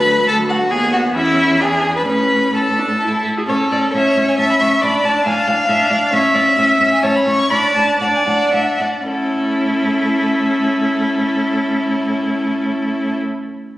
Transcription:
Already playing: cello D2, violin B4 B5
0.06 viola A3
0.16 viola F#3
0.27 cello D2, viola A3, violin A4 A5
0.39 viola F#3
0.49 viola A3, violin F#4 F#5
0.60 viola F#3
0.71 cello D#2, viola B3, violin G#4 G#5
0.92 violin F#4 F#5
1.15 cello E2, viola C#4, violin E4 E5
1.61 viola D4, violin G#4 G#5
1.96 violin B4 B5
2.07 cello A2, viola C#4, violin B4 B5
2.55 viola C#4, violin A4 A5
2.78 viola D4
3.01 viola E4
3.38 viola G#4
3.48 cello A2, viola C#4, violin A4 C#5
3.71 cello A2, viola C#4, violin D5
3.94 cello A2, viola C#4, violin C#5 E5
4.16 cello A2, viola C#4
4.28 violin G#5
4.38 cello A2, viola C#4, violin E5 A5
4.50 violin B5
4.61 cello A2, viola C#4, violin C#6
4.82 cello A2, viola D4, violin D5 B5
5.04 cello A2, viola D4, violin A5
5.26 cello A2, viola D4, violin F5 G#5
5.38 violin A5
5.48 cello A2, viola D4, violin F5
5.69 cello A2, viola D4, violin E5
5.90 cello A2, viola D4, violin D5
6.12 cello A2, viola C#4, violin C#5 E5
6.35 cello A2, viola C#4, violin D5
6.57 cello A2, viola C#4, violin E5
6.80 cello A2, viola C#4
6.93 violin G#5
7.03 cello A2, viola C#4, violin C#5 A5
7.16 violin B5
7.26 cello A2, viola C#4, violin C#6
7.50 cello A2, viola D4, violin D5 B5
7.75 cello A2, viola D4, violin A5
8.00 cello A2, viola D4, violin D5 F#5
8.15 violin G#5
8.25 cello A2, viola D4, violin F#5
8.52 cello A2, viola D4, violin E5 F#5
8.80 cello A2, viola D4, violin D5
9.08 cello A2, viola C#4, violin E4 A4

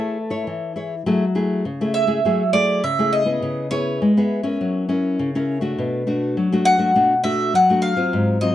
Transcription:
Already playing: nylon-string guitar A3 E4 G#4 C#5, mandolin A4
0.30 nylon-string guitar E4 C#5
0.47 nylon-string guitar E3
0.76 nylon-string guitar E4 G#4 C#5
1.06 nylon-string guitar F#3 A3 E4 G#4
1.35 nylon-string guitar A3 E4 G#4
1.65 nylon-string guitar C#3
1.81 nylon-string guitar A3 E4 G#4
1.94 mandolin E5
2.07 nylon-string guitar A3 E4 G#4
2.25 nylon-string guitar F#3 A3 E4 G#4
2.53 nylon-string guitar A3 E4 G#4, mandolin D5
2.84 nylon-string guitar C#3, mandolin E5
2.99 nylon-string guitar A3 E4 G#4
3.13 mandolin D#5
3.26 nylon-string guitar B3 E4 G#4
3.42 nylon-string guitar C#3
3.71 nylon-string guitar B3 E4 G#4, mandolin C#5
4.02 nylon-string guitar G#3
4.17 nylon-string guitar B3 E4 G#4
4.43 nylon-string guitar C#4 E4 A#4
4.61 nylon-string guitar F#3
4.89 nylon-string guitar C#4 E4 A#4
5.19 nylon-string guitar C#3
5.35 nylon-string guitar C#4 E4 A#4
5.61 nylon-string guitar A3 D4 F#4
5.78 nylon-string guitar B2
6.07 nylon-string guitar A3 D4 F#4
6.37 nylon-string guitar F#3
6.52 nylon-string guitar A3 D4 F#4
6.65 mandolin F#5
6.78 nylon-string guitar A3 D4 F#4
6.95 nylon-string guitar B2 A3 D4 F#4
7.24 nylon-string guitar A3 D4 F#4, mandolin E5
7.54 nylon-string guitar F#3, mandolin F#5
7.70 nylon-string guitar A3 D4 F#4
7.82 mandolin F5
7.96 nylon-string guitar F#3 C4 F4
8.13 nylon-string guitar G#2
8.41 nylon-string guitar F#3 C4 F4, mandolin D#5

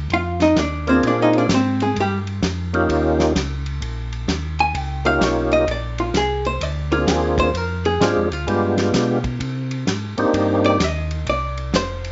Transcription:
0.10 tonewheel organ F2, hollow-body jazz guitar F4 F5, kick, ride
0.40 hollow-body jazz guitar D#4 D#5, snare, ride
0.56 tonewheel organ D#2, hollow-body jazz guitar D4 D5, kick, snare, hi-hat pedal, ride
0.87 tonewheel organ A#3 C4 D4 F4 G#4, hollow-body jazz guitar C4 C5, ride
1.03 tonewheel organ A#2, kick, ride
1.07 hollow-body jazz guitar D4 D5
1.22 hollow-body jazz guitar D#4 D#5
1.33 ride
1.38 hollow-body jazz guitar D4 D5
1.49 tonewheel organ G#2, kick, snare, hi-hat pedal, ride
1.54 hollow-body jazz guitar C4 C5
1.80 hollow-body jazz guitar G#3 G#4, ride
1.96 tonewheel organ G2, kick, ride
2.00 hollow-body jazz guitar G3 G4
2.27 ride
2.43 tonewheel organ F2, kick, snare, hi-hat pedal, ride
2.73 tonewheel organ A#3 C#4 D#4 F4 G4, ride
2.89 tonewheel organ D#2, kick, ride
3.20 snare, ride
3.35 tonewheel organ C#2, kick, snare, hi-hat pedal, ride
3.66 ride
3.81 tonewheel organ A#1, kick, ride
4.13 ride
4.28 tonewheel organ D#2, kick, snare, hi-hat pedal, ride
4.59 hollow-body jazz guitar G#5, ride
4.75 tonewheel organ C#2, hollow-body jazz guitar G5, kick, ride
5.05 tonewheel organ A#3 C#4 D#4 F4 G4, hollow-body jazz guitar F5, ride
5.21 tonewheel organ B1, hollow-body jazz guitar C#5, kick, snare, hi-hat pedal, ride
5.52 hollow-body jazz guitar D#5, ride
5.67 tonewheel organ A#1, hollow-body jazz guitar D5, kick, ride
5.98 hollow-body jazz guitar F4, ride
6.14 tonewheel organ C2, hollow-body jazz guitar G#4, kick, snare, hi-hat pedal, ride
6.45 hollow-body jazz guitar C5, ride
6.61 tonewheel organ D2, hollow-body jazz guitar D5, kick, ride
6.91 tonewheel organ A#3 C4 D4 F4 G#4, hollow-body jazz guitar F4, ride
7.07 tonewheel organ D#2, hollow-body jazz guitar G#4, kick, snare, hi-hat pedal, ride
7.38 hollow-body jazz guitar C5, kick, ride
7.54 tonewheel organ F2, hollow-body jazz guitar A#4, kick, ride
7.85 hollow-body jazz guitar G#4, ride
8.00 tonewheel organ G#2 G#3 C4 D4 F4 G#4, hollow-body jazz guitar G4, kick, snare, hi-hat pedal, ride
8.17 tonewheel organ F2
8.32 tonewheel organ D2, hollow-body jazz guitar F4, ride
8.47 tonewheel organ G2 G#3 B3 D4 F4 G4, kick, ride
8.78 snare, ride
8.94 tonewheel organ B2, kick, snare, hi-hat pedal, ride
9.24 kick, ride
9.40 tonewheel organ C3, kick, ride
9.71 ride
9.87 tonewheel organ G#2, kick, snare, hi-hat pedal, ride
10.17 tonewheel organ G#2 A#3 C4 D4 D#4 G4, ride
10.33 tonewheel organ G2, kick, ride
10.64 hollow-body jazz guitar D5, ride
10.80 tonewheel organ D#2, kick, snare, hi-hat pedal, ride
10.84 hollow-body jazz guitar D#5
11.11 ride
11.27 tonewheel organ C2, hollow-body jazz guitar D5, kick, ride
11.57 ride
11.73 tonewheel organ F1, hollow-body jazz guitar C5, kick, snare, hi-hat pedal, ride
12.04 ride

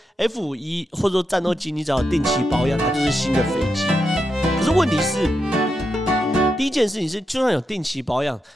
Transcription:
1.97 upright bass D2, steel-string acoustic guitar D3
2.24 steel-string acoustic guitar D3 A3 D4 F#4, mandolin A3 F#4 D5 F#5
2.39 steel-string acoustic guitar D4 F#4
2.52 upright bass A1, steel-string acoustic guitar E3, fiddle F#5
2.67 fiddle A4
2.79 steel-string acoustic guitar D3, mandolin A3 F#4 D5 F#5, fiddle D5
2.94 fiddle F#5
3.06 upright bass C2, steel-string acoustic guitar C3, fiddle E5
3.21 fiddle C5
3.33 steel-string acoustic guitar E3 G3 C4 E4, mandolin C4 E4 C5 G5, fiddle A4
3.48 steel-string acoustic guitar C4 E4, fiddle B4
3.61 steel-string acoustic guitar G2, upright bass G2, fiddle C5
3.76 fiddle D5
3.88 steel-string acoustic guitar E3 G3 C4 E4, mandolin C4 E4 C5 G5, fiddle E5
4.04 fiddle F#5
4.16 upright bass C2, steel-string acoustic guitar C3, fiddle E5
4.31 fiddle C5
4.42 steel-string acoustic guitar E3 G3 C4 E4, mandolin C4 E4 C5 G5, fiddle B4
4.58 fiddle D5
4.70 upright bass G2, steel-string acoustic guitar B2, fiddle E5
4.86 fiddle D5
4.97 steel-string acoustic guitar C3, mandolin C4 E4 C5 G5, fiddle C5
5.13 fiddle B4
5.24 upright bass D2, steel-string acoustic guitar D3, fiddle A4
5.40 fiddle G4
5.52 steel-string acoustic guitar D3 A3 D4 F#4, mandolin A3 F#4 D5 F#5, fiddle F#4
5.67 steel-string acoustic guitar D4 F#4, fiddle F#4
5.79 upright bass A1, steel-string acoustic guitar A2
5.94 resonator guitar played with a steel bar A4
6.06 steel-string acoustic guitar D3 A3 D4 F#4, mandolin A3 F#4 D5 F#5
6.21 steel-string acoustic guitar D4 F#4
6.34 upright bass D2, steel-string acoustic guitar D3 A3 D4 F#4, mandolin A3 F#4 D5 F#5, fiddle F#4

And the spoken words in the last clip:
，F-5 或者说战斗机，你只要定期保养，它就是新的飞机。可是问题是，第一件事情是，就算有定期保养，